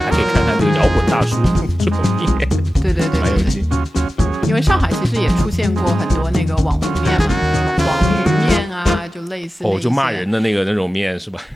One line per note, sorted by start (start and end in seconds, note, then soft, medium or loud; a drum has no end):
0.00 0.13 F#2 medium
0.00 0.13 D#3 medium
0.00 0.12 F#4 loud
0.00 closed hi-hat soft
0.00 shekere soft
0.11 0.24 D#2 loud
0.11 0.58 A#2 medium
0.11 0.26 C#3 medium
0.11 0.24 F#3 medium
0.11 0.59 F#3 medium
0.11 0.24 C#4 medium
0.11 0.24 D#4 medium
0.11 0.59 A#4 loud
0.11 snare medium
0.11 closed hi-hat medium
0.11 shekere medium
0.25 snare soft
0.25 closed hi-hat soft
0.25 shekere soft
0.35 0.47 D#2 loud
0.35 0.50 F3 medium
0.35 0.59 F#3 medium
0.35 0.59 C#4 medium
0.35 0.59 F4 medium
0.35 kick medium
0.35 closed hi-hat medium
0.35 high conga medium
0.35 shekere loud
0.49 snare soft
0.49 closed hi-hat soft
0.49 shekere soft
0.59 1.27 G#2 medium
0.59 0.82 D#3 medium
0.59 1.29 F3 medium
0.59 0.74 F#3 medium
0.59 1.28 G#4 loud
0.59 closed hi-hat medium
0.59 high conga loud
0.59 low conga loud
0.59 shekere medium
0.73 shekere soft
0.82 1.06 F2 loud
0.82 0.98 F3 medium
0.82 0.95 G#3 medium
0.82 0.96 C4 medium
0.82 0.96 D#4 medium
0.82 kick loud
0.82 closed hi-hat medium
0.82 high conga soft
0.82 shekere medium
0.96 kick medium
0.96 closed hi-hat soft
0.96 shekere soft
1.06 1.22 D#3 medium
1.06 1.19 G#3 medium
1.06 1.20 C4 medium
1.06 1.20 D#4 medium
1.06 snare medium
1.06 closed hi-hat medium
1.06 high conga loud
1.06 shekere medium
1.20 1.43 A#2 medium
1.20 snare medium
1.20 closed hi-hat soft
1.20 shekere soft
1.31 1.47 C3 medium
1.31 1.61 G#3 medium
1.31 1.61 C4 medium
1.31 1.61 D#4 loud
1.31 closed hi-hat medium
1.31 high conga soft
1.31 shekere loud
1.44 1.55 F3 medium
1.44 kick medium
1.44 snare medium
1.44 high conga medium
1.44 shekere soft
1.55 1.71 F3 medium
1.55 kick medium
1.55 open hi-hat medium
1.55 low conga medium
1.55 shekere medium
1.68 2.01 F2 medium
1.68 snare soft
1.68 closed hi-hat soft
1.68 shekere soft
1.79 1.94 G#3 loud
1.79 closed hi-hat medium
1.79 high conga soft
1.79 shekere medium
1.91 2.38 G#3 loud
1.91 2.38 C4 medium
1.91 2.38 D#4 loud
1.91 snare soft
1.91 closed hi-hat soft
1.91 shekere soft
2.03 2.16 G#2 medium
2.03 2.19 F#3 medium
2.03 snare medium
2.03 closed hi-hat medium
2.03 shekere medium
2.17 snare soft
2.17 shekere soft
2.27 2.50 C2 loud
2.27 2.43 F3 medium
2.27 kick medium
2.27 closed hi-hat medium
2.27 high conga loud
2.27 shekere medium
2.40 closed hi-hat soft
2.40 shekere soft
2.51 2.74 F2 medium
2.51 2.67 D#3 medium
2.51 closed hi-hat medium
2.51 high conga loud
2.51 low conga medium
2.51 shekere medium
2.65 snare soft
2.65 shekere soft
2.75 2.98 D#2 loud
2.75 2.91 C#3 medium
2.75 kick medium
2.75 closed hi-hat medium
2.75 high conga soft
2.75 shekere medium
2.88 kick medium
2.88 closed hi-hat soft
2.88 shekere soft
2.99 3.14 D#3 medium
2.99 3.35 F#3 medium
2.99 3.36 C#4 medium
2.99 3.36 F4 loud
2.99 snare medium
2.99 closed hi-hat medium
2.99 high conga medium
2.99 shekere medium
3.13 3.35 D#2 medium
3.13 snare medium
3.13 closed hi-hat soft
3.13 shekere soft
3.23 3.38 F3 medium
3.23 closed hi-hat medium
3.23 shekere medium
3.36 3.46 D#2 loud
3.36 kick medium
3.36 snare medium
3.36 closed hi-hat soft
3.36 high conga medium
3.36 shekere soft
3.47 3.62 C3 medium
3.47 kick medium
3.47 open hi-hat medium
3.47 low conga medium
3.47 shekere medium
3.60 3.83 D#2 medium
3.60 closed hi-hat soft
3.60 shekere soft
3.71 3.86 C#3 medium
3.71 3.83 F#3 loud
3.71 3.84 C#4 medium
3.71 3.84 F4 loud
3.71 closed hi-hat medium
3.71 high conga soft
3.71 shekere medium
3.84 snare soft
3.84 closed hi-hat soft
3.84 shekere soft
3.95 4.08 D#2 loud
3.95 4.09 C#3 medium
3.95 4.08 F#3 loud
3.95 4.08 C#4 medium
3.95 4.08 F4 loud
3.95 snare medium
3.95 closed hi-hat medium
3.95 shekere medium
4.08 muted fingered electric bass stroke soft
4.08 snare soft
4.08 closed hi-hat soft
4.08 shekere soft
4.18 4.31 D#2 loud
4.18 4.33 F3 medium
4.18 4.42 F#3 medium
4.18 4.42 C#4 medium
4.18 4.43 G#4 loud
4.18 kick medium
4.18 closed hi-hat medium
4.18 high conga loud
4.18 shekere loud
4.32 snare soft
4.32 closed hi-hat soft
4.32 shekere soft
4.42 4.65 D#3 medium
4.42 4.57 F#3 medium
4.42 closed hi-hat medium
4.42 high conga loud
4.42 low conga medium
4.42 shekere medium
4.57 shekere soft
4.67 4.89 F2 loud
4.67 4.82 F3 loud
4.67 4.80 G#3 loud
4.67 4.80 C4 medium
4.67 4.80 D#4 loud
4.67 kick medium
4.67 closed hi-hat medium
4.67 high conga soft
4.67 low conga medium
4.67 shekere medium
4.80 kick medium
4.80 closed hi-hat soft
4.80 shekere soft
4.90 5.05 D#3 medium
4.90 5.04 G#3 medium
4.90 5.04 C4 medium
4.90 5.04 D#4 loud
4.90 snare medium
4.90 closed hi-hat medium
4.90 high conga loud
4.90 shekere medium
5.04 5.26 A#2 medium
5.04 snare medium
5.04 closed hi-hat soft
5.04 shekere soft
5.14 5.44 G#3 medium
5.14 5.45 C4 medium
5.14 5.45 D#4 loud
5.14 closed hi-hat medium
5.14 high conga soft
5.14 shekere medium
5.28 5.38 F3 medium
5.28 kick medium
5.28 snare medium
5.28 high conga medium
5.28 shekere soft
5.38 5.53 F3 medium
5.38 kick medium
5.38 open hi-hat medium
5.38 high conga medium
5.38 low conga medium
5.38 shekere medium
5.52 5.84 F2 medium
5.52 snare soft
5.52 closed hi-hat soft
5.52 shekere soft
5.62 5.77 G#3 medium
5.62 closed hi-hat medium
5.62 high conga soft
5.62 shekere medium
5.76 6.22 G#3 loud
5.76 6.22 C4 medium
5.76 6.22 D#4 loud
5.76 snare soft
5.76 closed hi-hat soft
5.76 shekere soft
5.86 5.99 G#2 medium
5.86 6.01 F#3 medium
5.86 snare medium
5.86 closed hi-hat medium
5.86 shekere medium
5.99 snare soft
5.99 shekere soft
6.10 6.32 C2 loud
6.10 6.25 F3 medium
6.10 kick medium
6.10 closed hi-hat medium
6.10 high conga medium
6.10 shekere loud
6.23 snare soft
6.23 closed hi-hat soft
6.23 shekere soft
6.34 6.57 F2 medium
6.34 6.49 D#3 medium
6.34 closed hi-hat medium
6.34 high conga loud
6.34 low conga medium
6.34 shekere medium
6.47 shekere soft
6.57 6.80 D#2 loud
6.57 6.73 C#3 loud
6.57 kick medium
6.57 closed hi-hat medium
6.57 shekere medium
6.70 kick medium
6.70 closed hi-hat soft
6.70 shekere soft
6.81 6.97 D#3 medium
6.81 7.18 F#3 medium
6.81 7.18 C#4 medium
6.81 7.18 F4 loud
6.81 snare medium
6.81 closed hi-hat medium
6.81 high conga medium
6.81 shekere medium
6.94 7.17 D#2 medium
6.94 snare medium
6.94 closed hi-hat soft
6.94 shekere soft
7.05 7.17 F#2 medium
7.05 7.18 D#3 medium
7.05 7.21 F3 medium
7.05 7.18 F#4 loud
7.05 snare soft
7.05 closed hi-hat medium
7.05 high conga soft
7.05 shekere medium
7.18 7.29 D#2 loud
7.18 7.23 G#2 medium
7.18 7.26 F3 medium
7.18 7.24 G#4 loud
7.18 kick medium
7.18 snare medium
7.18 closed hi-hat soft
7.18 high conga medium
7.18 shekere soft
7.29 7.74 F#2 medium
7.29 7.45 C3 medium
7.29 7.75 D#3 medium
7.29 7.74 F#4 loud
7.29 kick medium
7.29 snare soft
7.29 open hi-hat medium
7.29 high conga medium
7.29 low conga medium
7.29 shekere medium
7.42 7.65 D#2 medium
7.42 closed hi-hat soft
7.42 shekere soft
7.53 7.69 C#3 medium
7.53 7.66 F#3 medium
7.53 7.67 C#4 medium
7.53 7.67 D#4 medium
7.53 snare soft
7.53 closed hi-hat medium
7.53 high conga soft
7.53 shekere medium
7.66 closed hi-hat soft
7.66 shekere soft
7.77 7.89 D#2 loud
7.77 8.25 F2 medium
7.77 7.93 C#3 medium
7.77 7.91 F#3 medium
7.77 7.91 C#4 medium
7.77 8.27 F4 loud
7.77 7.91 F4 loud
7.77 snare medium
7.77 closed hi-hat medium
7.77 shekere medium
7.82 8.29 C#3 medium
7.90 muted fingered electric bass stroke soft
7.90 snare soft
7.90 closed hi-hat soft
7.90 shekere soft
8.01 8.13 D#2 loud
8.01 8.16 F#3 loud
8.01 8.25 F#3 medium
8.01 8.25 C#4 medium
8.01 8.26 F4 medium
8.01 kick medium
8.01 closed hi-hat medium
8.01 high conga loud
8.01 shekere loud
8.14 snare soft
8.14 closed hi-hat soft
8.14 shekere soft
8.24 8.46 F#2 medium
8.24 8.48 D#3 loud
8.24 8.50 D#3 medium
8.24 8.40 F#3 medium
8.24 8.49 F#4 loud
8.24 closed hi-hat medium
8.24 high conga loud
8.24 low conga medium
8.24 shekere medium
8.40 shekere soft
8.47 8.54 F2 loud
8.47 8.59 F2 loud
8.47 8.57 D#3 loud
8.47 8.57 F3 loud
8.47 8.58 G#3 medium
8.47 8.58 D#4 loud
8.47 8.56 F4 loud
8.47 kick medium
8.47 snare medium
8.47 high conga loud
8.47 shekere medium
8.51 8.58 F3 loud
8.51 8.59 C4 medium
8.51 8.59 F4 loud
8.85 8.91 F2 medium
8.85 8.94 F2 loud
8.85 8.93 D#3 loud
8.85 8.93 F3 loud
8.85 8.93 G#3 loud
8.85 8.94 C4 loud
8.85 8.93 D#4 loud
8.85 8.93 F4 medium
8.85 8.94 F4 loud
8.85 kick medium
8.85 snare medium
8.85 high conga loud
8.85 shekere loud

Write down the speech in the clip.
还可以看看这个摇滚大叔做面，对对对对对。蛮有劲。因为上海其实也出现过很多那个网红面嘛，就什么黄鱼面啊，就类似哦，就骂人的那个那种面是吧？